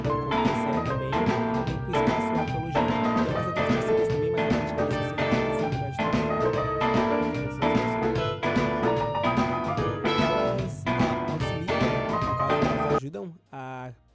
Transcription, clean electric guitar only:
X:1
M:4/4
L:1/8
Q:"Swing" 1/4=148
K:Cmix
V:1 name="Clean electric guitar"
z [C,B,EA] [C,B,EA] z2 [C,B,EA] [C,B,EA] z | z [C,B,EA] [C,B,EA] z2 [C,B,EA] [C,B,EA] z | z [F,,_E,A,D] [F,,E,A,D] z2 [F,,E,A,D] [F,,E,A,D] z | z [F,,_E,A,D] [F,,E,A,D] z2 [F,,E,A,D] [F,,E,A,D] z |
z [C,B,EA] [C,B,EA] z2 [C,B,EA] [C,B,EA] z | z [G,,F,=B,E] [G,,F,B,E] z2 [G,,F,B,E] [G,,F,B,E] z | z [G,,F,=B,E] [G,,F,B,E] z2 [G,,F,B,E] [G,,F,B,E] z | z [F,,_E,A,D] [F,,E,A,D] z2 [F,,E,A,D] [F,,E,A,D] z |]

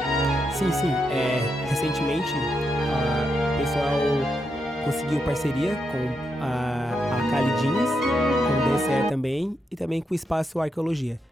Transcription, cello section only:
X:1
M:4/4
L:1/16
Q:1/4=107
K:G#m
V:1 name="Cello section" clef=bass
C,4 C,4 C,4 C,4 | =D,16 | D,12- D,2 z2 | G,2 A,4 B,2 C2 B, G, A, F, G,2 |]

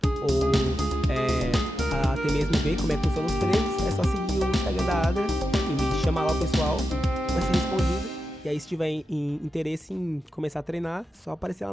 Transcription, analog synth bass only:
X:1
M:4/4
L:1/16
Q:1/4=120
K:Cm
V:1 name="Analog synth bass" clef=bass
z2 D,, D,, z D,, D,, D,, z2 D,, D,,, z2 D,, D,,, | z2 G,,, G,,, z G,,, G,,, G,,, z2 G,,, G,, z2 G,,, G,, | z2 C,, C,, z C,, C,, C,, z2 C,, G,,, z2 C,, G,,, | z2 C,, C,, z C,, C,, C,, z2 C,, G,,, z2 C,,2 |
z16 |]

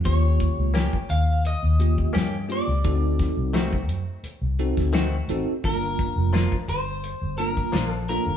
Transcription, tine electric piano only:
X:1
M:4/4
L:1/8
Q:1/4=86
K:Gm
V:1 name="Tine electric piano"
[B,_DFG]3 z2 [B,DFG] z [B,DFG] | [CE^FA]3 z2 [CEFA] z [CEFA] | [B,DFB]3 z2 [B,DFB] z [B,DFA] |]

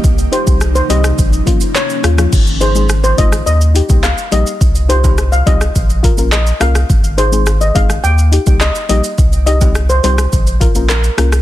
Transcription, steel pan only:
X:1
M:4/4
L:1/16
Q:1/4=105
K:Ab
V:1 name="Steel pan"
z2 c z2 c e z4 z d3 z | z2 c z2 c e z e3 z f z e z | z2 c z2 f e z4 z e z f z | z2 c z2 e f z g3 z e z e z |
z2 e z2 c c z4 z B3 z |]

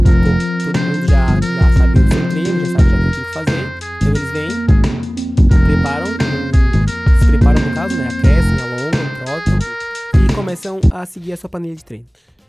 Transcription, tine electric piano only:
X:1
M:4/4
L:1/8
Q:"Swing 16ths" 1/4=88
K:Fm
V:1 name="Tine electric piano" clef=bass
[F,CF]2 F,2 F, C F, F | F,,2 F,,2 F,, B, F,, C | F,,2 F,,2 F,, B, F,, C | z8 |]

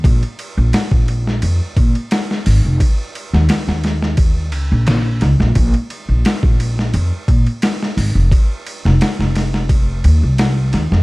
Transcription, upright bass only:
X:1
M:4/4
L:1/16
Q:"Swing 16ths" 1/4=87
K:Bbm
V:1 name="Upright bass" clef=bass
B,,, z2 B,,, z B,,,3 F,, z B,, z3 A,,, F,,, | z3 E,, z E,,4- E,, D,, B,,,3 D,, B,,, | B,,, z2 B,,, z B,,,3 F,, z B,, z3 A,,, F,,, | z3 F,,, z F,,,4- F,,, E,, C,,3 E,, F,, |]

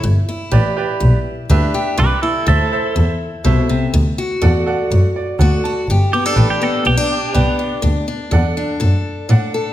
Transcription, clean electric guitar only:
X:1
M:4/4
L:1/16
Q:1/4=123
K:G
V:1 name="Clean electric guitar"
z16 | [GB]2 [EA]2 A4 z8 | z16 | z2 G A2 G A2 G8 |
z16 |]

